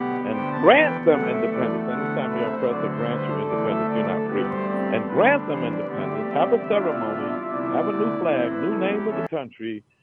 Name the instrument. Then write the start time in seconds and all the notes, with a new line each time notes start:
pipe organ
Already playing: B1 B2 B3 G4 F#5
0.32 D2 D3 C5 G5
0.52 A5
0.72 E2 E3 B4 G5
1.12 F#2 F#3 A3 A4 F#5
1.32 E5
1.51 E2 E3 D5
1.90 D2 D3 A4 F#5
2.30 C2 C3 B4 E5
2.50 C5
2.69 D2 D3 F#3 D5
2.90 C5
3.10 G3 B4 C5
3.29 A4
3.49 E2 E3 A3 D5
3.69 E5
3.89 F#2 F#3 D5
4.08 A4
4.29 G2 G3 B3 G4 B4
4.49 C5
4.69 C4 D5
5.08 D2 D3 D4 B4
5.48 E2 E3 C5
5.69 D5
5.89 D2 D3 B3 G4 D5
5.97 E5
6.05 D5
6.09 A3
6.13 E5
6.22 D5
6.29 B1 B2 C4 E5
6.38 D5
6.46 E5
6.54 D5
6.63 E5
6.71 A1 A2 D4 F4 D5
6.79 E5
6.87 E4 D5
6.95 E5
7.03 D5
7.10 B1 B2 D4 E5
7.19 D5
7.27 E5
7.35 D5
7.43 E5
7.49 C2 C3 C4 E4 D5
7.58 E5
7.67 B3 D5
7.90 D2 D3 A3
8.30 E2 E3 C4 C5
8.50 B4
8.70 F#2 F#3 B3 A4
8.89 G4
9.09 E2 E3 C#4 A4 E5